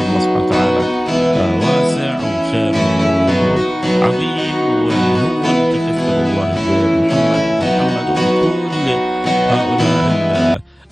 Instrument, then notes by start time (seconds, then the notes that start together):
twelve-string acoustic guitar
Already playing: F#3
0.00 B3 D#4 F#4
0.52 B2 F#3 B3 D#4 F#4
0.80 B3 D#4 F#4
1.06 E2 B2 E3 G#3 B3 E4
1.33 E3 G#3 B3 E4
1.60 E2 B2 E3 G#3 B3 E4
1.89 E3 G#3 B3 E4
2.17 E3 A3 C#4 E4
2.73 A2 E3 A3 C#4 E4
2.99 A3 C#4 E4
3.27 B2 F#3 B3 D#4 F#4
3.56 B3 D#4 F#4
3.83 B2 F#3 B3 D#4 F#4
4.11 B3 D#4 F#4
4.36 F#3 B3 D#4 F#4
4.90 B2 F#3 B3 D#4 F#4
5.15 B3 D#4 F#4
5.42 E2 B2 E3 G#3 B3 E4
5.70 E3 G#3 B3 E4
5.96 E2 B2 E3 G#3 B3 E4
6.25 E3 G#3 B3 E4
6.53 E3 A3 C#4 E4
7.09 A2 E3 A3 C#4 E4
7.34 A3 C#4 E4
7.61 B2 F#3 B3 D#4 F#4
7.89 B3 D#4 F#4
8.15 B2 F#3 B3 D#4 F#4
8.43 B3 D#4 F#4
8.68 F#3 B3 D#4
8.72 F#4
9.24 B2 F#3 B3 D#4 F#4
9.52 D#4 F#4
9.56 B3
9.78 E2 B2 E3 G#3 B3 E4
10.08 E3 G#3 B3 E4
10.33 E2 B2 E3 G#3 B3 E4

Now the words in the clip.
الله سبحانه وتعالى. آه، واسع وخيره عظيم وهو المتكفل والله بمحمد وبمحمد وبكل هؤلاء